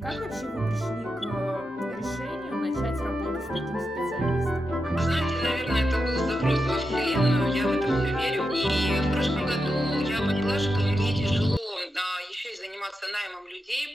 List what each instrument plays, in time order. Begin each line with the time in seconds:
Already playing: double bass section G1, cello section G2
0.04 bassoon G3, french horn section A3, clarinet D4, oboe A4, flute G5
0.29 bassoon G3, viola section G3, violin section B3 D4, clarinet D4, oboe B4, flute G5
0.34 french horn section B3
0.43 french horn section E4, oboe E5
0.54 double bass section A1, cello section A2, bassoon A3, french horn section D4, clarinet F#4, oboe D5, flute C6
0.80 bassoon A3, french horn section E4, clarinet F#4, oboe E5, flute C6
1.04 viola section F#3, violin section A3 C4, bassoon A3, clarinet F#4, french horn section F#4, oboe F#5, flute C6
1.18 french horn section E4, oboe E5
1.28 double bass section B1, cello section B2, bassoon G3, clarinet G4, oboe D5, flute B5
1.32 french horn section D4
1.53 bassoon G3, french horn section C4, clarinet G4, oboe C5, flute B5
1.77 violin section G3 D4, bassoon G3, viola section G3, french horn section B3, oboe B4, flute B5
1.81 clarinet G4
1.91 french horn section A3, oboe A4
2.02 double bass section B1, cello section B2, bassoon G3, french horn section B3, clarinet G4, oboe B4, flute B5
2.26 bassoon G3, french horn section C4, clarinet G4, oboe C5, flute B5
2.51 bassoon G3, violin section G3 D4, viola section G3, french horn section D4, clarinet G4, oboe D5, flute B5
2.75 double bass section C2, cello section C3, bassoon E3, french horn section E4, clarinet G4, oboe E5, flute C6
2.98 bassoon E3, french horn section D4, clarinet G4, oboe D5, flute C6
3.23 bassoon E3, violin section G3 C4, viola section G3, french horn section E4, clarinet G4, oboe E5, flute C6
3.36 french horn section A4, oboe A5
3.48 cello section D2, double bass section D2, bassoon F3, clarinet F4, french horn section G4, oboe G5, flute B5
3.72 bassoon F3, clarinet F4, french horn section A4, oboe A5, flute B5
3.96 bassoon F3, viola section F3, violin section B3, clarinet F4, french horn section B4, oboe B5, flute B5
4.09 french horn section A4, oboe A5
4.20 double bass section E1, cello section E2, bassoon G3, clarinet E4, french horn section G4, oboe G5, flute C6
4.45 bassoon G3, clarinet E4, french horn section F#4, oboe F#5, flute C6
4.69 viola section E3, bassoon G3, violin section C4 E4, french horn section E4, clarinet E4, oboe E5, flute C6
4.81 french horn section D4, oboe D5
4.92 double bass section E1, cello section E2, bassoon G3, french horn section E4
4.96 clarinet E4, oboe E5, flute C6
5.16 bassoon G3, french horn section D4, clarinet E4
5.21 oboe D5, flute C6
5.42 viola section E3, bassoon G3, french horn section B3, violin section C4 E4, clarinet E4, oboe B4, flute C6
5.65 double bass section C2, cello section C3, bassoon A3, french horn section C4, clarinet E4, oboe C5
5.70 flute C6
5.92 bassoon A3, french horn section B3, clarinet E4, oboe B4, flute C6
6.17 viola section E3, violin section A3 E4, bassoon A3, french horn section C4, clarinet E4, oboe C5, flute C6
6.29 french horn section E4, oboe E5
6.41 double bass section C2, cello section C3, bassoon A3, french horn section D4, clarinet F#4, oboe D5, flute A5
6.65 bassoon A3, french horn section E4, clarinet F#4, oboe E5, flute A5
6.91 viola section F#3, violin section A3 D4, bassoon A3, french horn section F#4, clarinet F#4, oboe F#5, flute A5
7.04 french horn section E4, oboe E5
7.13 double bass section B1, cello section B2, bassoon G3, french horn section D4, clarinet G4, flute B5
7.18 oboe D5
7.39 bassoon G3, french horn section C4, clarinet G4, oboe C5, flute B5
7.64 viola section G3, bassoon G3, violin section B3 D4, french horn section D4, clarinet G4, oboe D5, flute B5
7.77 french horn section G4, oboe G5
7.88 double bass section C2, cello section C3, bassoon E3, french horn section F#4, clarinet A4, oboe F#5, flute C6
8.12 bassoon E3, french horn section G4, clarinet A4, oboe G5, flute C6
8.38 viola section E3, bassoon E3, violin section A3 E4, french horn section C4, clarinet A4, oboe C5, flute C6
8.52 french horn section E4, oboe E5
8.63 double bass section D2, timpani D3, bassoon D3, cello section D3, viola section G3, violin section B3 D4, french horn section B3, clarinet G4, oboe B4, flute B5
8.88 bassoon D3, french horn section A3, clarinet G4, oboe A4, flute B5
9.14 bassoon D3, french horn section B3, clarinet G4, oboe B4, flute B5
9.28 french horn section E4, oboe E5
9.39 double bass section D2, cello section D3, bassoon D3, viola section F#3, violin section C4 D4, french horn section D4, clarinet F#4, oboe D5, flute C6
9.64 bassoon D3, french horn section C4, clarinet F#4, oboe C5, flute C6
9.91 bassoon D3, french horn section B3, clarinet F#4, oboe B4, flute C6
10.05 french horn section A3, oboe A4
10.18 double bass section G1, cello section G2, timpani G2, bassoon D3, viola section G3, french horn section G3, violin section B3 D4, clarinet G4, oboe G4, flute B5
10.27 timpani G2
10.35 timpani G2
10.43 timpani G2, bassoon D3, clarinet G4, flute B5
10.51 timpani G2
10.59 timpani G2
10.67 timpani G2
10.71 timpani G2, bassoon D3, clarinet G4, flute B5
10.82 timpani G2
10.91 timpani G2
10.97 timpani G2, bassoon D3, viola section A3, clarinet G4, flute B5
11.06 timpani G2
11.14 timpani G2
11.21 timpani G2, bassoon D3, viola section G3, clarinet G4, flute B5
11.30 timpani G2
11.38 timpani G2
11.46 timpani G2, clarinet G4
11.50 timpani G2, bassoon D3, viola section B3, flute B5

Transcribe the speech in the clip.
Как вообще вы пришли к э, решению начать работу с таким специалистом? Знаете, наверное, это был запрос во Вселенную, я в это все верю. И в прошлом году я поняла, что мне тяжело а, еще и заниматься наймом людей,